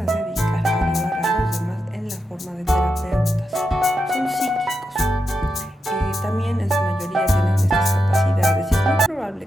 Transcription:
Already playing: upright bass F2, cavaquinho F4 A4 C5
0.08 steel pan E5, shaker
0.36 upright bass A1, cavaquinho E4 A4 C5, shaker
0.65 cavaquinho E4 A4 C5, steel pan G5, shaker
0.74 steel pan G5
0.81 upright bass E2, steel pan G5
0.88 steel pan G5
0.95 steel pan G5, shaker
1.04 steel pan G5
1.12 steel pan G5
1.23 cavaquinho E4 A4 C5, steel pan A5, shaker
1.38 upright bass A2
1.53 shaker
2.10 shaker
2.40 shaker
2.67 upright bass D2, cavaquinho F#4 A4 D5, steel pan F#5, shaker
2.96 shaker
3.12 upright bass A1, steel pan D5
3.26 shaker
3.53 cavaquinho F#4 A4 D5, steel pan E5, shaker
3.71 upright bass D3, cavaquinho F#4 A4 D5
3.82 steel pan F#5, shaker
3.97 steel pan G5
4.10 steel pan F#5, shaker
4.18 steel pan F#5
4.25 steel pan F#5
4.34 steel pan F#5
4.40 steel pan F#5, shaker
4.48 steel pan F#5
4.56 steel pan F#5
4.67 steel pan B5, shaker
4.96 upright bass G1, cavaquinho G4 A4, steel pan A5, shaker
5.00 cavaquinho D5
5.27 cavaquinho G4 A4 D5, shaker
5.42 upright bass D2
5.56 shaker
5.84 cavaquinho G4 A4 D5, shaker
6.01 upright bass G2
6.13 shaker
6.71 steel pan D5 A5, cavaquinho D5, shaker
7.00 shaker
7.15 steel pan E5 G5
7.28 upright bass G2, cavaquinho G4 B4 D5, shaker
7.58 shaker
7.71 upright bass G2, cavaquinho G4 B4 D5, steel pan F5 A5
7.86 shaker
8.13 steel pan E5 G5, shaker
8.43 steel pan E5 G5, shaker
8.71 upright bass G2, cavaquinho G4 B4 D5, shaker
8.86 steel pan E5 G5
8.99 steel pan E5 A5, shaker

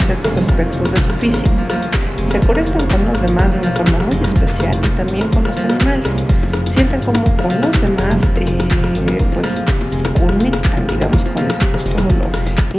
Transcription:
Already playing: kora A#3, analog synth pad A#3 F4 C5 C#5
0.00 kora C3, kick, clap, closed hi-hat, mid tom, shaker
0.13 kora G#3
0.24 analog synth bass F1, kora G#3, cross-stick, open hi-hat, mid tom, shaker
0.37 closed hi-hat, low conga, shaker
0.48 analog synth bass F1, kora F3, kick, cross-stick, closed hi-hat, shaker
0.72 open hi-hat, mid tom, shaker
0.85 cross-stick, closed hi-hat, shaker
0.97 kora F3, kick, clap, closed hi-hat, mid tom, shaker
1.10 cross-stick
1.21 analog synth bass G#1, open hi-hat, shaker
1.34 cross-stick, closed hi-hat, shaker
1.45 analog synth bass C2, kora A#3, kick, closed hi-hat, high conga, low conga, shaker
1.58 kora F3
1.69 kora F3, cross-stick, open hi-hat, high conga, low conga, shaker
1.82 closed hi-hat, shaker
1.93 kora C3, kick, cross-stick, clap, closed hi-hat, shaker
2.06 kora G#3
2.18 analog synth bass F1, kora G#3, open hi-hat, high conga, shaker
2.30 cross-stick, closed hi-hat, high conga, shaker
2.42 analog synth bass F1, kora F3, kick, closed hi-hat, shaker
2.55 cross-stick
2.66 open hi-hat, shaker
2.78 cross-stick, closed hi-hat, shaker
2.90 kora F3, kick, clap, closed hi-hat, shaker
3.15 analog synth bass G#1, cross-stick, open hi-hat, shaker
3.28 closed hi-hat, shaker
3.38 analog synth bass F1, kora A#3, kick, cross-stick, closed hi-hat, high conga, shaker
3.52 kora F3
3.63 kora F3, open hi-hat, mid tom, shaker
3.76 cross-stick, closed hi-hat, shaker
3.87 kora C3, kick, clap, closed hi-hat, mid tom, shaker
4.00 kora G#3, cross-stick
4.11 analog synth bass F1, kora G#3, open hi-hat, mid tom, shaker
4.24 cross-stick, closed hi-hat, low conga, shaker
4.35 analog synth bass F1, kora F3, kick, closed hi-hat, shaker
4.48 clap
4.60 cross-stick, open hi-hat, mid tom, shaker
4.73 closed hi-hat, shaker
4.84 kora F3, kick, cross-stick, clap, closed hi-hat, mid tom, shaker
5.08 analog synth bass G#1, open hi-hat, shaker
5.21 cross-stick, closed hi-hat, shaker
5.32 analog synth bass C2, kora A#3, kick, closed hi-hat, high conga, low conga, shaker
5.45 kora F3, cross-stick
5.56 kora F3, open hi-hat, high conga, low conga, shaker
5.69 cross-stick, closed hi-hat, shaker
5.81 kora C3, kick, clap, closed hi-hat, shaker
5.94 kora G#3
6.05 analog synth bass C2, kora G#3, cross-stick, open hi-hat, high conga, shaker
6.17 closed hi-hat, high conga, shaker
6.29 analog synth bass F1, analog synth pad F3 C4 G#4, kora F3, kick, closed hi-hat, shaker
6.43 low bongo
6.53 cross-stick, open hi-hat, high bongo, shaker
6.66 closed hi-hat, low bongo, shaker
6.78 kora F3, kick, cross-stick, clap, closed hi-hat, shaker
6.90 low bongo
7.02 analog synth bass G#1, open hi-hat, shaker
7.14 cross-stick, closed hi-hat, high bongo, low bongo, shaker
7.26 analog synth bass F1, kora A#3, kick, closed hi-hat, high conga, shaker
7.39 kora F3, cross-stick, low bongo
7.50 kora F3, open hi-hat, mid tom, shaker
7.63 cross-stick, closed hi-hat, low bongo, shaker
7.74 kora C3, kick, clap, closed hi-hat, mid tom, shaker
7.87 kora G#3, low bongo
7.98 analog synth bass F1, kora G#3, cross-stick, open hi-hat, mid tom, shaker
8.11 closed hi-hat, low bongo, low conga, shaker
8.23 analog synth bass F1, kora F3, kick, cross-stick, closed hi-hat, shaker
8.36 low bongo
8.46 open hi-hat, mid tom, high bongo, shaker
8.59 cross-stick, closed hi-hat, low bongo, shaker
8.71 kora F3, kick, clap, closed hi-hat, mid tom, shaker
8.84 cross-stick, low bongo
8.95 analog synth bass G#1, open hi-hat, shaker
9.08 cross-stick, closed hi-hat, high bongo, low bongo, shaker
9.19 analog synth bass C2, kora A#3, kick, closed hi-hat, high conga, low conga, shaker
9.32 kora F3, low bongo
9.43 kora F3, cross-stick, open hi-hat, high conga, low conga, shaker
9.56 closed hi-hat, low bongo, shaker
9.68 kora C3, kick, cross-stick, clap, closed hi-hat, shaker
9.80 kora G#3, low bongo
9.91 analog synth bass F1, kora G#3, open hi-hat, high conga, shaker
10.05 cross-stick, closed hi-hat, high bongo, low bongo, high conga, shaker
10.16 analog synth bass F1, kora F3, kick, closed hi-hat, shaker
10.29 cross-stick, low bongo
10.39 open hi-hat, high bongo, shaker
10.53 cross-stick, closed hi-hat, low bongo, shaker
10.64 kora F3, kick, clap, closed hi-hat, shaker
10.77 low bongo
10.89 analog synth bass G#1, cross-stick, open hi-hat, shaker
11.01 closed hi-hat, high bongo, low bongo, shaker
11.13 analog synth bass F1, kora A#3, kick, cross-stick, closed hi-hat, high conga, shaker
11.25 kora F3, low bongo
11.37 kora F3, open hi-hat, mid tom, shaker
11.49 cross-stick, closed hi-hat, low bongo, shaker
11.61 kora C3, kick, clap, closed hi-hat, mid tom, shaker
11.74 kora G#3, cross-stick, low bongo
11.85 analog synth bass F1, kora G#3, open hi-hat, mid tom, shaker
11.98 cross-stick, closed hi-hat, low bongo, low conga, shaker
12.10 analog synth bass F1, kora F3, kick, closed hi-hat, shaker
12.23 low bongo
12.34 cross-stick, open hi-hat, mid tom, high bongo, shaker
12.46 closed hi-hat, low bongo, shaker
12.58 kora F3, kick, cross-stick, clap, closed hi-hat, mid tom, shaker

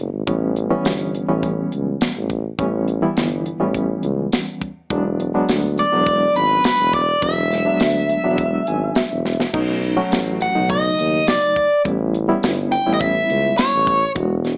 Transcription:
0.00 tuba F#1
0.13 tuba G#1
0.27 tuba A1, reed electric piano E3 G3 B3 C#4, kick, closed hi-hat
0.56 closed hi-hat
0.70 reed electric piano E3 G3 B3 C#4
0.85 tuba G1, snare, closed hi-hat, tambourine
1.15 closed hi-hat
1.28 tuba A1, reed electric piano E3 G3 B3 C#4
1.43 kick, closed hi-hat
1.72 tuba C#2, closed hi-hat
2.01 tuba A1, snare, closed hi-hat, tambourine
2.16 tuba A1
2.30 kick, closed hi-hat
2.58 tuba A1, reed electric piano E3 G3 B3 C#4, kick, closed hi-hat
2.88 closed hi-hat
3.02 reed electric piano E3 G3 B3 E4
3.16 tuba G1, snare, closed hi-hat, tambourine
3.46 closed hi-hat
3.60 tuba A1, reed electric piano E3 G3 B3 C#4
3.74 kick, closed hi-hat
4.03 tuba C#2, closed hi-hat
4.32 tuba A1, snare, closed hi-hat, tambourine
4.61 kick, closed hi-hat
4.90 tuba E1, reed electric piano F#3 G#3 B3 D4, kick, closed hi-hat
5.20 closed hi-hat
5.34 reed electric piano F#3 G#3 B3 D4
5.48 tuba D2, snare, closed hi-hat, tambourine
5.78 overdriven electric guitar D5, closed hi-hat
5.92 tuba E1, reed electric piano F#3 G#3 B3 D4
6.07 kick, closed hi-hat
6.35 tuba G#1, overdriven electric guitar B4, closed hi-hat
6.64 tuba E1, overdriven electric guitar B4, snare, closed hi-hat, tambourine
6.79 tuba E1
6.93 overdriven electric guitar D5, kick, closed hi-hat
7.22 tuba E1, reed electric piano F#3 G#3 B3 D4, overdriven electric guitar E5, kick, closed hi-hat
7.52 snare, closed hi-hat
7.65 reed electric piano F#3 G#3 B3 D4
7.80 tuba D2, snare, closed hi-hat, tambourine
8.09 closed hi-hat
8.24 tuba E1, reed electric piano F#3 G#3 B3 D4
8.38 kick, closed hi-hat
8.67 tuba G#1, reed electric piano G#5, closed hi-hat
8.95 tuba E1, reed electric piano E5, snare, closed hi-hat, tambourine
9.11 tuba E1
9.26 snare
9.40 snare
9.53 tuba B1, reed electric piano F#3 A3 C#4 D#4, kick, closed hi-hat, crash
9.83 closed hi-hat
9.97 reed electric piano F#3 A3 C#4 F#4
10.12 tuba A1, snare, closed hi-hat, tambourine
10.41 overdriven electric guitar F#5, closed hi-hat
10.55 tuba B1, reed electric piano C#3 F#3 A3 D#4
10.70 overdriven electric guitar D#5, kick, closed hi-hat
10.99 tuba D#2, closed hi-hat
11.27 tuba B1, overdriven electric guitar D5, snare, closed hi-hat, tambourine
11.56 kick, closed hi-hat
11.85 tuba A1, reed electric piano G3 B3 C#4 E4, kick, closed hi-hat
12.14 closed hi-hat
12.29 reed electric piano G3 B3 C#4 E4
12.43 tuba G1, snare, closed hi-hat, tambourine
12.72 overdriven electric guitar G5, closed hi-hat
12.86 tuba A1, reed electric piano G3 B3 C#4 E4
12.94 overdriven electric guitar D#5
13.01 overdriven electric guitar E5, kick, closed hi-hat
13.30 tuba C#2, closed hi-hat
13.58 tuba A1, overdriven electric guitar C#5, snare, closed hi-hat, tambourine
13.73 tuba A1
13.87 kick, closed hi-hat
14.15 tuba E1, reed electric piano G#3 B3 D4 F#4, kick, closed hi-hat
14.45 snare, closed hi-hat

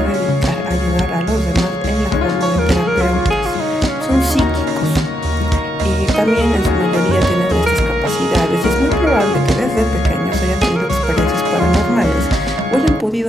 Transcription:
Already playing: grand piano G#3 C#4 F4, tonewheel organ G#4 C#5 F5 C#6
0.06 tenor saxophone C#4
0.14 open hi-hat
0.28 analog synth bass C#3, high conga
0.42 kick, snare, closed hi-hat, muted conga
0.58 muted conga, high conga
0.70 analog synth bass C#2, open hi-hat
0.87 high conga
0.99 kick, closed hi-hat, muted conga, low conga
1.13 muted conga
1.27 analog synth bass C#2, open hi-hat, high conga
1.55 kick, snare, closed hi-hat, muted conga, high conga
1.70 muted conga
1.84 analog synth bass C2, open hi-hat, high conga, low conga
2.12 analog synth bass C#2, grand piano G#3 C#4 D#4, kick, closed hi-hat, muted conga, low conga
2.21 grand piano F4
2.28 snare, muted conga
2.41 tenor saxophone C#5, open hi-hat
2.56 analog synth bass D#2, tenor saxophone A#4, high conga
2.69 tenor saxophone G#4, kick, snare, closed hi-hat, muted conga
2.85 tenor saxophone A#4, muted conga, high conga
2.97 analog synth bass C#2, open hi-hat
3.01 tenor saxophone F4
3.14 high conga
3.25 analog synth bass G#1, kick, closed hi-hat, muted conga, low conga
3.30 tenor saxophone G#4
3.46 tenor saxophone F4
3.54 open hi-hat, high conga
3.60 tenor saxophone D#4
3.81 kick, snare, closed hi-hat, muted conga, high conga
3.88 tenor saxophone C#4
3.97 muted conga
4.01 tenor saxophone D#4
4.10 analog synth bass D2, open hi-hat, high conga, low conga
4.14 tenor saxophone F4
4.30 tenor saxophone D#4
4.38 analog synth bass D#2, grand piano D#3 A#3 C#4 F4 F#4, tonewheel organ A#4 D#5 A#5 C#6, kick, closed hi-hat, cowbell, muted conga, low conga
4.53 snare, muted conga
4.58 tenor saxophone C#4
4.67 open hi-hat, cowbell
4.81 analog synth bass D#3, high conga
4.95 kick, snare, closed hi-hat, cowbell, muted conga
5.10 high conga
5.23 analog synth bass D#2, open hi-hat
5.41 high conga
5.52 kick, closed hi-hat, cowbell, muted conga, low conga
5.67 muted conga
5.80 analog synth bass D#2, open hi-hat, cowbell, high conga
6.07 kick, snare, closed hi-hat, cowbell, high conga
6.14 tenor saxophone D#4
6.24 tenor saxophone A#4, muted conga
6.36 analog synth bass D2, open hi-hat, high conga, low conga
6.41 tenor saxophone G#4
6.56 tenor saxophone F#4
6.64 analog synth bass D#2, grand piano D#3 A#3 C#4 F4 G#4, kick, closed hi-hat, cowbell, low conga
6.83 tenor saxophone G#4
6.93 tenor saxophone A#4, open hi-hat, cowbell
7.08 analog synth bass F#2, tenor saxophone C#5, high conga
7.21 tenor saxophone C#5, kick, snare, closed hi-hat, cowbell
7.37 high conga
7.49 analog synth bass D#2, tenor saxophone G#4, open hi-hat
7.67 tenor saxophone A#4, high conga
7.78 analog synth bass A#1, kick, closed hi-hat, cowbell, muted conga, low conga
7.94 muted conga
8.05 tenor saxophone G#4, open hi-hat, cowbell, high conga
8.35 kick, snare, closed hi-hat, cowbell, muted conga, high conga
8.50 muted conga
8.62 analog synth bass C2, grand piano D#3 A#3 C#4 F4 F#4, tenor saxophone A#4, open hi-hat, high conga, low conga
8.89 analog synth bass C#2, grand piano G#3 C#4 F4, tonewheel organ G#4 C#5 F5, tenor saxophone G#4, kick, closed hi-hat, cowbell
8.93 muted conga, low conga
9.07 tenor saxophone A#4
9.20 tenor saxophone G#4, open hi-hat, cowbell
9.34 analog synth bass C#3, tenor saxophone F4, high conga
9.48 kick, snare, closed hi-hat, cowbell, muted conga
9.64 muted conga, high conga
9.77 analog synth bass C#2, open hi-hat
9.93 high conga
10.05 kick, closed hi-hat, cowbell, muted conga, low conga
10.32 analog synth bass C#2, open hi-hat, cowbell, high conga
10.61 tenor saxophone G#4, kick, snare, closed hi-hat, cowbell, muted conga, high conga
10.76 tenor saxophone A#4
10.89 analog synth bass C2, tenor saxophone C#5, open hi-hat, high conga, low conga
11.03 tenor saxophone A#4
11.17 analog synth bass C#2, grand piano G#3 C#4 D#4, tenor saxophone G#4, kick, closed hi-hat, cowbell, muted conga, low conga
11.26 grand piano F4
11.33 snare, muted conga
11.45 open hi-hat, cowbell
11.59 analog synth bass D#2, tenor saxophone F4, high conga
11.73 kick, snare, closed hi-hat, cowbell
11.90 muted conga, high conga
12.01 analog synth bass C#2, tenor saxophone C#4, open hi-hat
12.19 high conga
12.31 analog synth bass G#1, kick, snare, cowbell, muted conga, low conga
12.47 snare, muted conga
12.58 high tom, cowbell, high conga
12.74 high tom
12.87 kick, mid tom, cowbell, muted conga, high conga

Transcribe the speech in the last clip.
dedicar a ayudar a los demás en la forma de terapeutas. Son psíquicos, también en su mayoría tienen estas capacidades y es muy probable que desde pequeños hayan tenido experiencias paranormales o hayan podido